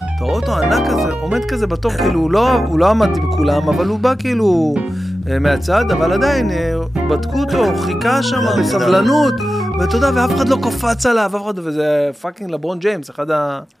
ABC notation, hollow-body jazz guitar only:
X:1
M:4/4
L:1/8
Q:"Swing" 1/4=174
K:Ebmix
V:1 name="Hollow-body jazz guitar"
g B d f g e B A- | A z6 z | z [E,G,DF] z3 [E,G,DF] z2 | z3 [A,C_GB] z3 [E,=G,DF] |
z2 [E,G,DF]3 z3 | [E,G,DF] z2 [E,G,DF]3 z2 | z [A,C_GB] z [A,CGB] z4 | z3 [E,G,DF]2 [E,G,DF] z2 |]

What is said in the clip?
אתה רואה אותו ענק כזה, עומד כזה בתור, כאילו הוא לא, הוא לא עמד עם כולם, אבל הוא בא כאילו אה, מהצד, אבל עדיין אה, בדקו אותו, הוא חיכה שם בסבלנות, ואתה יודע, ואף אחד לא קפץ עליו, אף אחד, וזה fucking לברון ג'יימס, אחד, ה,